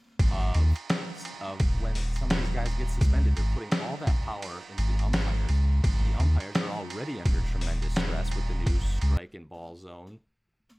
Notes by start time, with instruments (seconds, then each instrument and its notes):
0.19 sub bass G#1, kick, ride
0.54 sub bass D#2, ride
0.76 ride
0.90 snare, ride
1.25 ride
1.60 sub bass D#1, kick, ride
1.95 open hi-hat
2.16 ride
2.30 snare, ride
2.66 ride
3.01 sub bass C#2, kick, ride
3.37 sub bass G#1, ride
3.71 snare, ride
4.07 kick, ride
4.42 ride
4.78 sub bass G#1, ride
4.99 ride
5.13 snare, ride
5.49 sub bass C#2, ride
5.84 sub bass G#1, kick, ride
6.19 sub bass D#2, ride
6.40 ride
6.55 snare, ride
6.90 ride
7.25 sub bass D#1, kick, ride
7.61 open hi-hat
7.82 ride
7.96 snare, ride
8.31 ride
8.66 sub bass F#1, kick, ride
9.01 sub bass C#2, ride